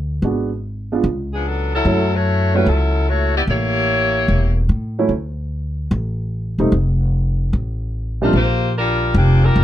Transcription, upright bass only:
0, 0, Header, 1, 2, 480
1, 0, Start_track
1, 0, Tempo, 405405
1, 278, Time_signature, 4, 2, 24, 8
1, 11411, End_track
2, 0, Start_track
2, 0, Title_t, "Upright bass"
2, 0, Program_c, 0, 32
2, 0, Note_on_c, 0, 38, 77
2, 221, Note_off_c, 0, 38, 0
2, 262, Note_on_c, 0, 32, 67
2, 1183, Note_off_c, 0, 32, 0
2, 1227, Note_on_c, 0, 37, 75
2, 2146, Note_off_c, 0, 37, 0
2, 2191, Note_on_c, 0, 42, 69
2, 3108, Note_off_c, 0, 42, 0
2, 3152, Note_on_c, 0, 37, 75
2, 4069, Note_off_c, 0, 37, 0
2, 4112, Note_on_c, 0, 33, 69
2, 5028, Note_off_c, 0, 33, 0
2, 5070, Note_on_c, 0, 28, 81
2, 5521, Note_off_c, 0, 28, 0
2, 5553, Note_on_c, 0, 45, 79
2, 6003, Note_off_c, 0, 45, 0
2, 6023, Note_on_c, 0, 38, 70
2, 6944, Note_off_c, 0, 38, 0
2, 6996, Note_on_c, 0, 33, 82
2, 7752, Note_off_c, 0, 33, 0
2, 7796, Note_on_c, 0, 28, 63
2, 7945, Note_off_c, 0, 28, 0
2, 7954, Note_on_c, 0, 29, 75
2, 8869, Note_off_c, 0, 29, 0
2, 8916, Note_on_c, 0, 33, 78
2, 9829, Note_off_c, 0, 33, 0
2, 9864, Note_on_c, 0, 34, 70
2, 10782, Note_off_c, 0, 34, 0
2, 10825, Note_on_c, 0, 29, 79
2, 11276, Note_off_c, 0, 29, 0
2, 11313, Note_on_c, 0, 29, 78
2, 11411, Note_off_c, 0, 29, 0
2, 11411, End_track
0, 0, End_of_file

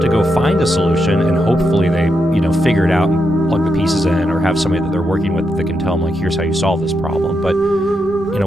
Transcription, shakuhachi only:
0, 0, Header, 1, 2, 480
1, 0, Start_track
1, 0, Tempo, 1200000
1, 927, Time_signature, 4, 2, 24, 8
1, 3368, End_track
2, 0, Start_track
2, 0, Title_t, "Shakuhachi"
2, 0, Program_c, 0, 77
2, 0, Note_on_c, 0, 69, 93
2, 448, Note_on_c, 0, 67, 87
2, 454, Note_off_c, 0, 69, 0
2, 558, Note_on_c, 0, 69, 71
2, 564, Note_off_c, 0, 67, 0
2, 598, Note_on_c, 0, 67, 73
2, 604, Note_off_c, 0, 69, 0
2, 636, Note_on_c, 0, 66, 72
2, 642, Note_off_c, 0, 67, 0
2, 665, Note_on_c, 0, 67, 71
2, 671, Note_off_c, 0, 66, 0
2, 700, Note_off_c, 0, 67, 0
2, 810, Note_on_c, 0, 64, 72
2, 934, Note_on_c, 0, 63, 89
2, 940, Note_off_c, 0, 64, 0
2, 2370, Note_off_c, 0, 63, 0
2, 2843, Note_on_c, 0, 67, 97
2, 3329, Note_on_c, 0, 71, 100
2, 3335, Note_off_c, 0, 67, 0
2, 3368, Note_off_c, 0, 71, 0
2, 3368, End_track
0, 0, End_of_file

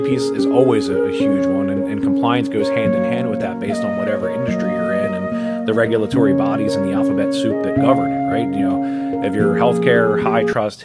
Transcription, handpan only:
0, 0, Header, 1, 2, 480
1, 0, Start_track
1, 0, Tempo, 546448
1, 1067, Time_signature, 6, 3, 24, 8
1, 9249, End_track
2, 0, Start_track
2, 0, Title_t, "Handpan"
2, 0, Program_c, 0, 114
2, 0, Note_on_c, 0, 61, 78
2, 100, Note_on_c, 0, 70, 72
2, 329, Note_off_c, 0, 61, 0
2, 340, Note_on_c, 0, 61, 74
2, 343, Note_off_c, 0, 70, 0
2, 815, Note_on_c, 0, 68, 76
2, 824, Note_off_c, 0, 61, 0
2, 1055, Note_on_c, 0, 61, 88
2, 1062, Note_off_c, 0, 68, 0
2, 1543, Note_off_c, 0, 61, 0
2, 1552, Note_on_c, 0, 70, 68
2, 1785, Note_on_c, 0, 61, 78
2, 1791, Note_off_c, 0, 70, 0
2, 2268, Note_off_c, 0, 61, 0
2, 2276, Note_on_c, 0, 70, 75
2, 2504, Note_on_c, 0, 54, 74
2, 2514, Note_off_c, 0, 70, 0
2, 2520, Note_on_c, 0, 58, 96
2, 2990, Note_on_c, 0, 70, 70
2, 2995, Note_off_c, 0, 58, 0
2, 3230, Note_off_c, 0, 70, 0
2, 3233, Note_on_c, 0, 58, 78
2, 3712, Note_off_c, 0, 58, 0
2, 3714, Note_on_c, 0, 70, 73
2, 3918, Note_off_c, 0, 54, 0
2, 3937, Note_on_c, 0, 58, 92
2, 3946, Note_on_c, 0, 54, 77
2, 3952, Note_off_c, 0, 70, 0
2, 4423, Note_off_c, 0, 58, 0
2, 4427, Note_on_c, 0, 70, 72
2, 4668, Note_off_c, 0, 70, 0
2, 4670, Note_on_c, 0, 58, 81
2, 5149, Note_on_c, 0, 70, 71
2, 5150, Note_off_c, 0, 58, 0
2, 5358, Note_off_c, 0, 54, 0
2, 5377, Note_on_c, 0, 49, 78
2, 5389, Note_off_c, 0, 70, 0
2, 5390, Note_on_c, 0, 61, 91
2, 5863, Note_on_c, 0, 70, 70
2, 5869, Note_off_c, 0, 61, 0
2, 6102, Note_on_c, 0, 61, 79
2, 6105, Note_off_c, 0, 70, 0
2, 6584, Note_off_c, 0, 61, 0
2, 6591, Note_on_c, 0, 68, 74
2, 6792, Note_off_c, 0, 49, 0
2, 6821, Note_on_c, 0, 61, 91
2, 6823, Note_on_c, 0, 49, 78
2, 6828, Note_off_c, 0, 68, 0
2, 7303, Note_off_c, 0, 61, 0
2, 7306, Note_on_c, 0, 70, 74
2, 7545, Note_off_c, 0, 70, 0
2, 7546, Note_on_c, 0, 61, 76
2, 8021, Note_on_c, 0, 70, 73
2, 8025, Note_off_c, 0, 61, 0
2, 8234, Note_off_c, 0, 49, 0
2, 8252, Note_on_c, 0, 53, 79
2, 8259, Note_on_c, 0, 58, 93
2, 8262, Note_off_c, 0, 70, 0
2, 8741, Note_off_c, 0, 58, 0
2, 8749, Note_on_c, 0, 68, 77
2, 8973, Note_on_c, 0, 58, 79
2, 8986, Note_off_c, 0, 68, 0
2, 9249, Note_off_c, 0, 53, 0
2, 9249, Note_off_c, 0, 58, 0
2, 9249, End_track
0, 0, End_of_file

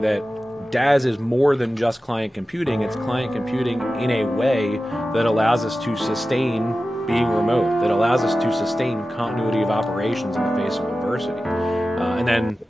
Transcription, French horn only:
0, 0, Header, 1, 2, 480
1, 0, Start_track
1, 0, Key_signature, 0, "minor"
1, 0, Tempo, 1229508
1, 1035, Time_signature, 4, 2, 24, 8
1, 1036, Tempo, 1138520
1, 1516, Tempo, 1102941
1, 2956, Tempo, 1086957
1, 5340, End_track
2, 0, Start_track
2, 0, Title_t, "French horn"
2, 0, Program_c, 0, 60
2, 0, Note_on_c, 0, 57, 42
2, 557, Note_off_c, 0, 57, 0
2, 1040, Note_on_c, 0, 57, 61
2, 1161, Note_on_c, 0, 60, 57
2, 1167, Note_off_c, 0, 57, 0
2, 1278, Note_off_c, 0, 60, 0
2, 1280, Note_on_c, 0, 59, 60
2, 1525, Note_on_c, 0, 60, 71
2, 1531, Note_off_c, 0, 59, 0
2, 2005, Note_on_c, 0, 62, 65
2, 2011, Note_off_c, 0, 60, 0
2, 2474, Note_off_c, 0, 62, 0
2, 2476, Note_on_c, 0, 64, 57
2, 2723, Note_on_c, 0, 65, 67
2, 2729, Note_off_c, 0, 64, 0
2, 2837, Note_on_c, 0, 67, 66
2, 2844, Note_off_c, 0, 65, 0
2, 2953, Note_on_c, 0, 65, 81
2, 2960, Note_off_c, 0, 67, 0
2, 3434, Note_on_c, 0, 64, 78
2, 3440, Note_off_c, 0, 65, 0
2, 3795, Note_off_c, 0, 64, 0
2, 3904, Note_on_c, 0, 62, 74
2, 4274, Note_on_c, 0, 60, 67
2, 4280, Note_off_c, 0, 62, 0
2, 4398, Note_on_c, 0, 59, 68
2, 4405, Note_off_c, 0, 60, 0
2, 4507, Note_on_c, 0, 57, 67
2, 4514, Note_off_c, 0, 59, 0
2, 4633, Note_on_c, 0, 59, 68
2, 4639, Note_off_c, 0, 57, 0
2, 4749, Note_on_c, 0, 56, 59
2, 4756, Note_off_c, 0, 59, 0
2, 4873, Note_off_c, 0, 56, 0
2, 4877, Note_on_c, 0, 57, 81
2, 5107, Note_on_c, 0, 59, 69
2, 5114, Note_off_c, 0, 57, 0
2, 5340, Note_off_c, 0, 59, 0
2, 5340, End_track
0, 0, End_of_file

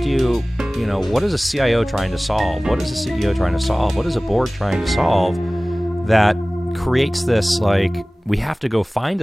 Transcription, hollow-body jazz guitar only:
0, 0, Header, 1, 2, 480
1, 0, Start_track
1, 0, Key_signature, -4, "minor"
1, 0, Tempo, 411805
1, 1829, Time_signature, 4, 2, 24, 8
1, 10520, End_track
2, 0, Start_track
2, 0, Title_t, "Hollow-body jazz guitar"
2, 0, Program_c, 0, 26
2, 689, Note_on_c, 0, 58, 55
2, 691, Note_on_c, 0, 61, 58
2, 695, Note_on_c, 0, 68, 58
2, 699, Note_on_c, 0, 72, 61
2, 1310, Note_off_c, 0, 58, 0
2, 1311, Note_off_c, 0, 61, 0
2, 1313, Note_off_c, 0, 68, 0
2, 1315, Note_off_c, 0, 72, 0
2, 3087, Note_on_c, 0, 53, 56
2, 3093, Note_on_c, 0, 58, 65
2, 3104, Note_on_c, 0, 61, 60
2, 3246, Note_off_c, 0, 53, 0
2, 3249, Note_off_c, 0, 58, 0
2, 3254, Note_off_c, 0, 61, 0
2, 5495, Note_on_c, 0, 53, 50
2, 5503, Note_on_c, 0, 60, 60
2, 5506, Note_on_c, 0, 68, 58
2, 5507, Note_on_c, 0, 63, 58
2, 5640, Note_off_c, 0, 53, 0
2, 5654, Note_off_c, 0, 60, 0
2, 5654, Note_on_c, 0, 53, 50
2, 5656, Note_off_c, 0, 68, 0
2, 5657, Note_off_c, 0, 63, 0
2, 5667, Note_on_c, 0, 60, 55
2, 5677, Note_on_c, 0, 63, 56
2, 5690, Note_on_c, 0, 68, 54
2, 9347, Note_off_c, 0, 53, 0
2, 9360, Note_off_c, 0, 60, 0
2, 9370, Note_off_c, 0, 63, 0
2, 9383, Note_off_c, 0, 68, 0
2, 10520, End_track
0, 0, End_of_file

